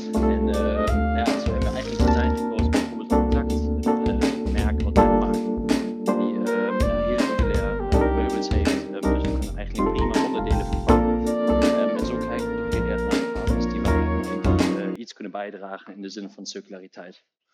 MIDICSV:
0, 0, Header, 1, 6, 480
1, 0, Start_track
1, 0, Key_signature, -2, "major"
1, 0, Tempo, 740741
1, 1294, Time_signature, 4, 2, 24, 8
1, 9691, End_track
2, 0, Start_track
2, 0, Title_t, "Flugelhorn"
2, 0, Program_c, 0, 56
2, 346, Note_on_c, 0, 74, 91
2, 489, Note_on_c, 0, 75, 98
2, 499, Note_off_c, 0, 74, 0
2, 581, Note_on_c, 0, 77, 96
2, 590, Note_off_c, 0, 75, 0
2, 826, Note_on_c, 0, 74, 86
2, 835, Note_off_c, 0, 77, 0
2, 961, Note_off_c, 0, 74, 0
2, 965, Note_on_c, 0, 72, 85
2, 1185, Note_off_c, 0, 72, 0
2, 1199, Note_on_c, 0, 70, 86
2, 1892, Note_off_c, 0, 70, 0
2, 4187, Note_on_c, 0, 70, 99
2, 4336, Note_on_c, 0, 72, 98
2, 4346, Note_off_c, 0, 70, 0
2, 4425, Note_on_c, 0, 74, 108
2, 4435, Note_off_c, 0, 72, 0
2, 4671, Note_on_c, 0, 72, 96
2, 4681, Note_off_c, 0, 74, 0
2, 4814, Note_on_c, 0, 70, 89
2, 4824, Note_off_c, 0, 72, 0
2, 5056, Note_on_c, 0, 67, 92
2, 5066, Note_off_c, 0, 70, 0
2, 5767, Note_off_c, 0, 67, 0
2, 7308, Note_on_c, 0, 74, 106
2, 7750, Note_on_c, 0, 71, 60
2, 7760, Note_off_c, 0, 74, 0
2, 7790, Note_on_c, 0, 72, 89
2, 7800, Note_off_c, 0, 71, 0
2, 8035, Note_on_c, 0, 70, 89
2, 8045, Note_off_c, 0, 72, 0
2, 8749, Note_on_c, 0, 73, 95
2, 8759, Note_off_c, 0, 70, 0
2, 9691, Note_off_c, 0, 73, 0
2, 9691, End_track
3, 0, Start_track
3, 0, Title_t, "Reed electric piano"
3, 0, Program_c, 1, 4
3, 0, Control_c, 1, 64, 127
3, 0, Note_on_c, 1, 57, 106
3, 0, Note_on_c, 1, 60, 91
3, 0, Note_on_c, 1, 62, 96
3, 0, Note_on_c, 1, 65, 97
3, 0, Note_on_c, 1, 69, 120
3, 0, Note_on_c, 1, 73, 59
3, 93, Note_off_c, 1, 57, 0
3, 93, Note_on_c, 1, 57, 86
3, 99, Note_off_c, 1, 60, 0
3, 99, Note_on_c, 1, 60, 71
3, 100, Note_off_c, 1, 62, 0
3, 100, Note_on_c, 1, 62, 73
3, 102, Note_off_c, 1, 65, 0
3, 102, Note_on_c, 1, 65, 72
3, 105, Note_on_c, 1, 67, 67
3, 148, Note_off_c, 1, 69, 0
3, 148, Note_on_c, 1, 69, 86
3, 150, Note_off_c, 1, 67, 0
3, 832, Note_off_c, 1, 57, 0
3, 835, Note_off_c, 1, 60, 0
3, 836, Note_off_c, 1, 62, 0
3, 837, Note_off_c, 1, 65, 0
3, 860, Note_off_c, 1, 69, 0
3, 1292, Note_on_c, 1, 58, 90
3, 1297, Note_on_c, 1, 62, 83
3, 1298, Note_on_c, 1, 60, 87
3, 1299, Note_on_c, 1, 66, 78
3, 1303, Control_c, 1, 64, 0
3, 1304, Note_off_c, 1, 73, 0
3, 1306, Note_on_c, 1, 67, 78
3, 1346, Note_on_c, 1, 81, 97
3, 1350, Note_off_c, 1, 67, 0
3, 1408, Control_c, 1, 64, 127
3, 1859, Note_off_c, 1, 58, 0
3, 1861, Note_off_c, 1, 62, 0
3, 1862, Note_off_c, 1, 60, 0
3, 1862, Note_off_c, 1, 66, 0
3, 1886, Note_off_c, 1, 81, 0
3, 2014, Note_on_c, 1, 58, 79
3, 2017, Note_on_c, 1, 60, 79
3, 2021, Note_on_c, 1, 62, 78
3, 2024, Note_on_c, 1, 69, 93
3, 2025, Note_on_c, 1, 66, 76
3, 2404, Note_off_c, 1, 58, 0
3, 2405, Note_off_c, 1, 60, 0
3, 2407, Note_off_c, 1, 62, 0
3, 2409, Note_off_c, 1, 66, 0
3, 2409, Note_off_c, 1, 69, 0
3, 2502, Note_on_c, 1, 58, 74
3, 2502, Note_on_c, 1, 60, 64
3, 2507, Note_on_c, 1, 62, 66
3, 2508, Note_on_c, 1, 66, 66
3, 2512, Note_on_c, 1, 69, 82
3, 3064, Note_off_c, 1, 58, 0
3, 3064, Note_off_c, 1, 60, 0
3, 3066, Note_off_c, 1, 62, 0
3, 3067, Note_off_c, 1, 66, 0
3, 3069, Note_off_c, 1, 69, 0
3, 3218, Note_on_c, 1, 55, 111
3, 3220, Note_on_c, 1, 58, 101
3, 3223, Note_on_c, 1, 62, 98
3, 3224, Control_c, 1, 64, 0
3, 3227, Note_on_c, 1, 65, 97
3, 3231, Note_on_c, 1, 69, 115
3, 3344, Control_c, 1, 64, 127
3, 3782, Note_off_c, 1, 55, 0
3, 3783, Note_off_c, 1, 58, 0
3, 3784, Note_off_c, 1, 62, 0
3, 3786, Note_off_c, 1, 65, 0
3, 3788, Note_off_c, 1, 69, 0
3, 3937, Note_on_c, 1, 55, 82
3, 3938, Note_on_c, 1, 58, 77
3, 3940, Note_on_c, 1, 62, 73
3, 3944, Note_on_c, 1, 72, 96
3, 3945, Note_on_c, 1, 65, 74
3, 4674, Note_off_c, 1, 55, 0
3, 4675, Note_off_c, 1, 58, 0
3, 4676, Note_off_c, 1, 62, 0
3, 4678, Note_off_c, 1, 72, 0
3, 4679, Note_off_c, 1, 65, 0
3, 5140, Note_on_c, 1, 55, 93
3, 5141, Note_on_c, 1, 60, 82
3, 5142, Control_c, 1, 64, 0
3, 5145, Note_on_c, 1, 62, 81
3, 5147, Note_on_c, 1, 63, 87
3, 5148, Note_on_c, 1, 69, 85
3, 5192, Note_off_c, 1, 69, 0
3, 5192, Note_on_c, 1, 70, 104
3, 5241, Control_c, 1, 64, 127
3, 5703, Note_off_c, 1, 55, 0
3, 5703, Note_off_c, 1, 60, 0
3, 5705, Note_off_c, 1, 62, 0
3, 5706, Note_off_c, 1, 63, 0
3, 5729, Note_off_c, 1, 70, 0
3, 5853, Note_on_c, 1, 55, 86
3, 5855, Note_on_c, 1, 60, 79
3, 5856, Note_on_c, 1, 62, 76
3, 5861, Note_on_c, 1, 63, 78
3, 5863, Note_on_c, 1, 70, 94
3, 6094, Note_off_c, 1, 55, 0
3, 6095, Note_off_c, 1, 60, 0
3, 6095, Note_off_c, 1, 62, 0
3, 6098, Note_off_c, 1, 63, 0
3, 6099, Note_off_c, 1, 70, 0
3, 6102, Control_c, 1, 64, 0
3, 6226, Control_c, 1, 64, 127
3, 6338, Note_on_c, 1, 55, 76
3, 6340, Note_on_c, 1, 60, 73
3, 6342, Note_on_c, 1, 63, 72
3, 6342, Note_on_c, 1, 84, 64
3, 6346, Note_on_c, 1, 65, 74
3, 6347, Note_on_c, 1, 67, 62
3, 6391, Note_off_c, 1, 67, 0
3, 6392, Note_on_c, 1, 69, 81
3, 6472, Note_off_c, 1, 84, 0
3, 6490, Note_on_c, 1, 82, 71
3, 6574, Note_off_c, 1, 82, 0
3, 6582, Note_on_c, 1, 81, 65
3, 6712, Note_off_c, 1, 81, 0
3, 6730, Note_on_c, 1, 77, 64
3, 6814, Note_off_c, 1, 77, 0
3, 6820, Note_on_c, 1, 79, 74
3, 6902, Note_off_c, 1, 55, 0
3, 6903, Note_off_c, 1, 60, 0
3, 6904, Note_off_c, 1, 63, 0
3, 6906, Note_off_c, 1, 65, 0
3, 6929, Note_off_c, 1, 69, 0
3, 7041, Note_off_c, 1, 79, 0
3, 7052, Note_on_c, 1, 58, 101
3, 7053, Note_on_c, 1, 60, 91
3, 7053, Note_on_c, 1, 62, 90
3, 7059, Note_on_c, 1, 65, 94
3, 7062, Control_c, 1, 64, 0
3, 7062, Note_on_c, 1, 69, 113
3, 7158, Control_c, 1, 64, 127
3, 7336, Note_off_c, 1, 58, 0
3, 7337, Note_off_c, 1, 60, 0
3, 7337, Note_off_c, 1, 62, 0
3, 7339, Note_off_c, 1, 65, 0
3, 7341, Note_off_c, 1, 69, 0
3, 7438, Note_on_c, 1, 58, 67
3, 7442, Note_on_c, 1, 60, 61
3, 7444, Note_on_c, 1, 62, 64
3, 7448, Note_on_c, 1, 65, 61
3, 7451, Note_on_c, 1, 69, 78
3, 8171, Note_off_c, 1, 58, 0
3, 8172, Note_off_c, 1, 60, 0
3, 8174, Note_off_c, 1, 62, 0
3, 8176, Note_off_c, 1, 65, 0
3, 8177, Note_off_c, 1, 69, 0
3, 8745, Note_on_c, 1, 60, 63
3, 8746, Note_on_c, 1, 58, 68
3, 8748, Note_on_c, 1, 62, 66
3, 8752, Note_on_c, 1, 65, 65
3, 8754, Note_on_c, 1, 70, 78
3, 8934, Note_off_c, 1, 60, 0
3, 8935, Note_off_c, 1, 58, 0
3, 8936, Note_off_c, 1, 62, 0
3, 8938, Note_off_c, 1, 65, 0
3, 8939, Note_off_c, 1, 70, 0
3, 8983, Control_c, 1, 64, 0
3, 8983, Note_on_c, 1, 54, 90
3, 8987, Note_on_c, 1, 61, 84
3, 8991, Note_on_c, 1, 63, 78
3, 8992, Note_on_c, 1, 65, 79
3, 8993, Note_on_c, 1, 70, 102
3, 9090, Control_c, 1, 64, 127
3, 9261, Note_off_c, 1, 54, 0
3, 9263, Note_off_c, 1, 61, 0
3, 9266, Note_off_c, 1, 63, 0
3, 9266, Note_off_c, 1, 65, 0
3, 9267, Note_off_c, 1, 70, 0
3, 9364, Note_on_c, 1, 61, 78
3, 9365, Note_on_c, 1, 54, 81
3, 9368, Note_on_c, 1, 63, 74
3, 9373, Note_on_c, 1, 65, 79
3, 9376, Note_on_c, 1, 73, 86
3, 9691, Note_off_c, 1, 54, 0
3, 9691, Note_off_c, 1, 61, 0
3, 9691, Note_off_c, 1, 63, 0
3, 9691, Note_off_c, 1, 65, 0
3, 9691, Note_off_c, 1, 73, 0
3, 9691, End_track
4, 0, Start_track
4, 0, Title_t, "Tonewheel organ"
4, 0, Program_c, 2, 16
4, 7055, Note_on_c, 2, 62, 60
4, 7056, Note_on_c, 2, 58, 54
4, 7058, Note_on_c, 2, 53, 57
4, 8956, Note_off_c, 2, 58, 0
4, 8956, Note_off_c, 2, 62, 0
4, 8957, Note_off_c, 2, 53, 0
4, 8973, Note_on_c, 2, 51, 58
4, 8974, Note_on_c, 2, 61, 52
4, 8975, Note_on_c, 2, 65, 53
4, 8978, Note_on_c, 2, 54, 66
4, 9691, Note_off_c, 2, 51, 0
4, 9691, Note_off_c, 2, 54, 0
4, 9691, Note_off_c, 2, 61, 0
4, 9691, Note_off_c, 2, 65, 0
4, 9691, End_track
5, 0, Start_track
5, 0, Title_t, "Analog synth bass"
5, 0, Program_c, 3, 38
5, 107, Note_on_c, 3, 36, 94
5, 515, Note_off_c, 3, 36, 0
5, 572, Note_on_c, 3, 38, 86
5, 780, Note_off_c, 3, 38, 0
5, 953, Note_on_c, 3, 36, 90
5, 1038, Note_off_c, 3, 36, 0
5, 1053, Note_on_c, 3, 33, 82
5, 1299, Note_on_c, 3, 38, 113
5, 1308, Note_off_c, 3, 33, 0
5, 1504, Note_off_c, 3, 38, 0
5, 1683, Note_on_c, 3, 39, 88
5, 1764, Note_off_c, 3, 39, 0
5, 2022, Note_on_c, 3, 36, 101
5, 2259, Note_on_c, 3, 38, 92
5, 2268, Note_off_c, 3, 36, 0
5, 2464, Note_off_c, 3, 38, 0
5, 2636, Note_on_c, 3, 36, 88
5, 2720, Note_off_c, 3, 36, 0
5, 2886, Note_on_c, 3, 36, 96
5, 2966, Note_off_c, 3, 36, 0
5, 2974, Note_on_c, 3, 38, 89
5, 3181, Note_off_c, 3, 38, 0
5, 3218, Note_on_c, 3, 31, 111
5, 3423, Note_off_c, 3, 31, 0
5, 3608, Note_on_c, 3, 33, 81
5, 3687, Note_off_c, 3, 33, 0
5, 4415, Note_on_c, 3, 29, 91
5, 4622, Note_off_c, 3, 29, 0
5, 4794, Note_on_c, 3, 31, 92
5, 4879, Note_off_c, 3, 31, 0
5, 4894, Note_on_c, 3, 31, 85
5, 5101, Note_off_c, 3, 31, 0
5, 5140, Note_on_c, 3, 36, 109
5, 5344, Note_off_c, 3, 36, 0
5, 5521, Note_on_c, 3, 39, 85
5, 5603, Note_off_c, 3, 39, 0
5, 5868, Note_on_c, 3, 36, 97
5, 6107, Note_on_c, 3, 29, 109
5, 6117, Note_off_c, 3, 36, 0
5, 6308, Note_off_c, 3, 29, 0
5, 6346, Note_on_c, 3, 29, 85
5, 6548, Note_off_c, 3, 29, 0
5, 6733, Note_on_c, 3, 29, 86
5, 6810, Note_off_c, 3, 29, 0
5, 6815, Note_on_c, 3, 29, 92
5, 7022, Note_off_c, 3, 29, 0
5, 7061, Note_on_c, 3, 34, 95
5, 7265, Note_off_c, 3, 34, 0
5, 7452, Note_on_c, 3, 36, 76
5, 7529, Note_off_c, 3, 36, 0
5, 7787, Note_on_c, 3, 33, 95
5, 8195, Note_off_c, 3, 33, 0
5, 8253, Note_on_c, 3, 34, 91
5, 8461, Note_off_c, 3, 34, 0
5, 8653, Note_on_c, 3, 33, 83
5, 8730, Note_off_c, 3, 33, 0
5, 8738, Note_on_c, 3, 34, 79
5, 8943, Note_off_c, 3, 34, 0
5, 8982, Note_on_c, 3, 39, 98
5, 9185, Note_off_c, 3, 39, 0
5, 9366, Note_on_c, 3, 41, 80
5, 9446, Note_off_c, 3, 41, 0
5, 9691, End_track
6, 0, Start_track
6, 0, Title_t, "Drums"
6, 87, Note_on_c, 9, 42, 63
6, 100, Note_on_c, 9, 38, 30
6, 152, Note_off_c, 9, 42, 0
6, 165, Note_off_c, 9, 38, 0
6, 348, Note_on_c, 9, 42, 80
6, 412, Note_off_c, 9, 42, 0
6, 565, Note_on_c, 9, 42, 69
6, 568, Note_on_c, 9, 36, 88
6, 630, Note_off_c, 9, 42, 0
6, 633, Note_off_c, 9, 36, 0
6, 819, Note_on_c, 9, 42, 60
6, 820, Note_on_c, 9, 39, 83
6, 825, Note_on_c, 9, 38, 99
6, 884, Note_off_c, 9, 42, 0
6, 885, Note_off_c, 9, 39, 0
6, 890, Note_off_c, 9, 38, 0
6, 948, Note_on_c, 9, 36, 92
6, 1012, Note_off_c, 9, 36, 0
6, 1048, Note_on_c, 9, 36, 88
6, 1054, Note_on_c, 9, 46, 43
6, 1113, Note_off_c, 9, 36, 0
6, 1119, Note_off_c, 9, 46, 0
6, 1293, Note_on_c, 9, 36, 100
6, 1297, Note_on_c, 9, 42, 66
6, 1358, Note_off_c, 9, 36, 0
6, 1361, Note_off_c, 9, 42, 0
6, 1538, Note_on_c, 9, 42, 64
6, 1603, Note_off_c, 9, 42, 0
6, 1677, Note_on_c, 9, 36, 91
6, 1741, Note_off_c, 9, 36, 0
6, 1772, Note_on_c, 9, 39, 89
6, 1778, Note_on_c, 9, 38, 114
6, 1787, Note_on_c, 9, 42, 92
6, 1837, Note_off_c, 9, 39, 0
6, 1843, Note_off_c, 9, 38, 0
6, 1852, Note_off_c, 9, 42, 0
6, 2008, Note_on_c, 9, 42, 62
6, 2072, Note_off_c, 9, 42, 0
6, 2153, Note_on_c, 9, 36, 81
6, 2217, Note_off_c, 9, 36, 0
6, 2267, Note_on_c, 9, 42, 81
6, 2331, Note_off_c, 9, 42, 0
6, 2483, Note_on_c, 9, 42, 70
6, 2547, Note_off_c, 9, 42, 0
6, 2632, Note_on_c, 9, 36, 81
6, 2696, Note_off_c, 9, 36, 0
6, 2735, Note_on_c, 9, 39, 83
6, 2735, Note_on_c, 9, 42, 66
6, 2741, Note_on_c, 9, 38, 103
6, 2800, Note_off_c, 9, 39, 0
6, 2800, Note_off_c, 9, 42, 0
6, 2806, Note_off_c, 9, 38, 0
6, 2885, Note_on_c, 9, 38, 35
6, 2950, Note_off_c, 9, 38, 0
6, 2968, Note_on_c, 9, 36, 89
6, 2973, Note_on_c, 9, 42, 65
6, 3032, Note_off_c, 9, 36, 0
6, 3037, Note_off_c, 9, 42, 0
6, 3112, Note_on_c, 9, 36, 73
6, 3176, Note_off_c, 9, 36, 0
6, 3213, Note_on_c, 9, 36, 104
6, 3216, Note_on_c, 9, 42, 74
6, 3278, Note_off_c, 9, 36, 0
6, 3281, Note_off_c, 9, 42, 0
6, 3458, Note_on_c, 9, 42, 66
6, 3466, Note_on_c, 9, 38, 35
6, 3522, Note_off_c, 9, 42, 0
6, 3531, Note_off_c, 9, 38, 0
6, 3691, Note_on_c, 9, 39, 95
6, 3697, Note_on_c, 9, 38, 117
6, 3706, Note_on_c, 9, 42, 88
6, 3756, Note_off_c, 9, 39, 0
6, 3761, Note_off_c, 9, 38, 0
6, 3770, Note_off_c, 9, 42, 0
6, 3927, Note_on_c, 9, 42, 64
6, 3992, Note_off_c, 9, 42, 0
6, 4190, Note_on_c, 9, 42, 81
6, 4254, Note_off_c, 9, 42, 0
6, 4406, Note_on_c, 9, 42, 69
6, 4410, Note_on_c, 9, 36, 98
6, 4470, Note_off_c, 9, 42, 0
6, 4475, Note_off_c, 9, 36, 0
6, 4659, Note_on_c, 9, 42, 68
6, 4660, Note_on_c, 9, 39, 81
6, 4665, Note_on_c, 9, 38, 94
6, 4724, Note_off_c, 9, 39, 0
6, 4724, Note_off_c, 9, 42, 0
6, 4730, Note_off_c, 9, 38, 0
6, 4788, Note_on_c, 9, 36, 102
6, 4853, Note_off_c, 9, 36, 0
6, 4889, Note_on_c, 9, 36, 93
6, 4897, Note_on_c, 9, 42, 65
6, 4954, Note_off_c, 9, 36, 0
6, 4961, Note_off_c, 9, 42, 0
6, 5133, Note_on_c, 9, 36, 107
6, 5137, Note_on_c, 9, 42, 68
6, 5198, Note_off_c, 9, 36, 0
6, 5202, Note_off_c, 9, 42, 0
6, 5376, Note_on_c, 9, 42, 71
6, 5384, Note_on_c, 9, 38, 35
6, 5440, Note_off_c, 9, 42, 0
6, 5449, Note_off_c, 9, 38, 0
6, 5516, Note_on_c, 9, 36, 93
6, 5580, Note_off_c, 9, 36, 0
6, 5611, Note_on_c, 9, 39, 93
6, 5617, Note_on_c, 9, 38, 118
6, 5626, Note_on_c, 9, 42, 91
6, 5676, Note_off_c, 9, 39, 0
6, 5681, Note_off_c, 9, 38, 0
6, 5690, Note_off_c, 9, 42, 0
6, 5849, Note_on_c, 9, 42, 62
6, 5914, Note_off_c, 9, 42, 0
6, 5992, Note_on_c, 9, 36, 85
6, 6004, Note_on_c, 9, 38, 35
6, 6057, Note_off_c, 9, 36, 0
6, 6069, Note_off_c, 9, 38, 0
6, 6105, Note_on_c, 9, 42, 78
6, 6170, Note_off_c, 9, 42, 0
6, 6319, Note_on_c, 9, 42, 71
6, 6384, Note_off_c, 9, 42, 0
6, 6470, Note_on_c, 9, 36, 79
6, 6535, Note_off_c, 9, 36, 0
6, 6575, Note_on_c, 9, 39, 78
6, 6575, Note_on_c, 9, 42, 65
6, 6581, Note_on_c, 9, 38, 106
6, 6640, Note_off_c, 9, 39, 0
6, 6640, Note_off_c, 9, 42, 0
6, 6645, Note_off_c, 9, 38, 0
6, 6808, Note_on_c, 9, 36, 98
6, 6814, Note_on_c, 9, 46, 48
6, 6873, Note_off_c, 9, 36, 0
6, 6879, Note_off_c, 9, 46, 0
6, 6951, Note_on_c, 9, 36, 70
6, 7016, Note_off_c, 9, 36, 0
6, 7055, Note_on_c, 9, 36, 102
6, 7059, Note_on_c, 9, 42, 69
6, 7119, Note_off_c, 9, 36, 0
6, 7124, Note_off_c, 9, 42, 0
6, 7300, Note_on_c, 9, 42, 62
6, 7364, Note_off_c, 9, 42, 0
6, 7434, Note_on_c, 9, 42, 32
6, 7499, Note_off_c, 9, 42, 0
6, 7532, Note_on_c, 9, 39, 87
6, 7537, Note_on_c, 9, 38, 106
6, 7546, Note_on_c, 9, 42, 85
6, 7597, Note_off_c, 9, 39, 0
6, 7602, Note_off_c, 9, 38, 0
6, 7611, Note_off_c, 9, 42, 0
6, 7768, Note_on_c, 9, 42, 57
6, 7781, Note_on_c, 9, 38, 31
6, 7833, Note_off_c, 9, 42, 0
6, 7846, Note_off_c, 9, 38, 0
6, 7911, Note_on_c, 9, 42, 31
6, 7976, Note_off_c, 9, 42, 0
6, 8026, Note_on_c, 9, 42, 70
6, 8091, Note_off_c, 9, 42, 0
6, 8240, Note_on_c, 9, 42, 67
6, 8249, Note_on_c, 9, 36, 90
6, 8305, Note_off_c, 9, 42, 0
6, 8314, Note_off_c, 9, 36, 0
6, 8412, Note_on_c, 9, 42, 31
6, 8477, Note_off_c, 9, 42, 0
6, 8500, Note_on_c, 9, 39, 79
6, 8500, Note_on_c, 9, 42, 61
6, 8505, Note_on_c, 9, 38, 103
6, 8564, Note_off_c, 9, 42, 0
6, 8565, Note_off_c, 9, 39, 0
6, 8570, Note_off_c, 9, 38, 0
6, 8647, Note_on_c, 9, 38, 33
6, 8712, Note_off_c, 9, 38, 0
6, 8731, Note_on_c, 9, 36, 90
6, 8737, Note_on_c, 9, 42, 65
6, 8795, Note_off_c, 9, 36, 0
6, 8802, Note_off_c, 9, 42, 0
6, 8976, Note_on_c, 9, 36, 94
6, 8981, Note_on_c, 9, 42, 68
6, 9041, Note_off_c, 9, 36, 0
6, 9046, Note_off_c, 9, 42, 0
6, 9224, Note_on_c, 9, 42, 61
6, 9232, Note_on_c, 9, 38, 33
6, 9289, Note_off_c, 9, 42, 0
6, 9297, Note_off_c, 9, 38, 0
6, 9359, Note_on_c, 9, 42, 30
6, 9361, Note_on_c, 9, 36, 93
6, 9424, Note_off_c, 9, 42, 0
6, 9425, Note_off_c, 9, 36, 0
6, 9457, Note_on_c, 9, 39, 84
6, 9462, Note_on_c, 9, 38, 113
6, 9471, Note_on_c, 9, 42, 86
6, 9522, Note_off_c, 9, 39, 0
6, 9527, Note_off_c, 9, 38, 0
6, 9536, Note_off_c, 9, 42, 0
6, 9691, End_track
0, 0, End_of_file